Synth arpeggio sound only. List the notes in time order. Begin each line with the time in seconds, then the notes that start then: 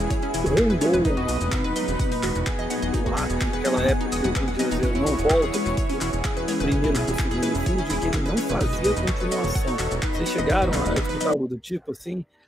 0.10 C#5
0.23 C#4
0.34 E4
0.58 G#4
0.70 B4
0.81 C#5
0.93 B4
1.05 D#4
1.17 F#4
1.64 B4
1.76 D#5
1.99 F#5
2.12 D#4
2.23 F#4
2.47 B4
2.59 D#5
2.70 F#5
2.82 D#5
2.94 D#4
3.06 F#4
3.53 B4
3.65 D#5
3.88 F#5
4.01 D#4
4.12 D#6
4.24 F#5
4.36 B4
4.48 F#5
4.59 D#5
4.71 D#4
4.83 C#4
4.95 E4
5.42 G#4
5.54 B4
5.77 C#5
5.89 C#4
6.01 E4
6.25 G#4
6.37 B4
6.48 C#5
6.60 B4
6.72 C#4
6.84 E4
7.31 G#4
7.43 B4
7.66 C#5
7.78 C#4
7.90 E4
8.14 G#4
8.26 B4
8.37 C#5
8.49 B4
8.61 D#4
8.73 F#4
9.20 B4
9.32 D#5
9.55 F#5
9.67 D#4
9.79 F#4
10.03 B4
10.15 D#5
10.26 F#5
10.38 D#5
10.50 D#4
10.62 F#4
11.09 B4
11.21 D#5